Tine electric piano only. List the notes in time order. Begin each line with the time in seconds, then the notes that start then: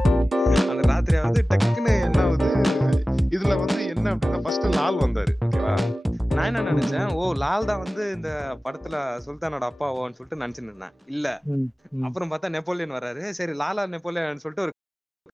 Already playing: C5 A5
0.05 C4 F4 G4 A#4 D5
0.31 C4 F4 G4 A#4 D5
1.62 D5 A#5
1.88 C5 A5
2.03 A#4 G5
2.14 C4 D#4 G4 A4 D5
2.40 C4 D#4 G4 A4 D5
3.44 C4 D4 G4 A4 D5
3.50 D#4
4.22 C4 F4 G4 A#4 D5
4.48 C4 F4 G4 A#4 D5
5.53 C4 F4 G4 A#4 C#5
5.60 D5
6.31 C4 D#4 G4 A4 D5
6.57 C4 D#4 G4 A4 D5
7.61 C4 D#4 G4 A4 D5
8.40 C4 F4 G4 A#4 D5
8.66 C4 F4 G4 A#4 D5
9.70 C4 F4 G4 A#4 D5
10.48 C4 D#4 G4 A4 D5
10.74 C4 D#4 G4 A4 D5
11.79 C4 D#4 G4 A4 D5